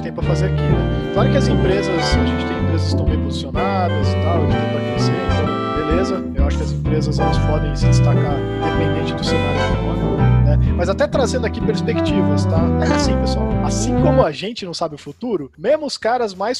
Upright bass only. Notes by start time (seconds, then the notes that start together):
Already playing: D#2
0.22 D2
0.69 A#1
1.02 muted upright bass stroke
1.17 C2
1.64 D2
2.12 E2
2.59 F#2
3.07 E2
3.54 G2
4.00 F#2
4.48 A2
4.96 B2
5.11 G2
5.28 F#2
5.43 A2
5.76 muted upright bass stroke
5.91 E2
6.38 D2
6.85 C2
7.33 G1
7.80 B1
8.27 A1
8.75 G1
9.21 F#1
9.70 A1
10.18 B1
10.65 D#2
11.12 E2
11.60 F#2
12.08 G2
12.56 E2
13.03 C2
13.51 A1
13.97 D2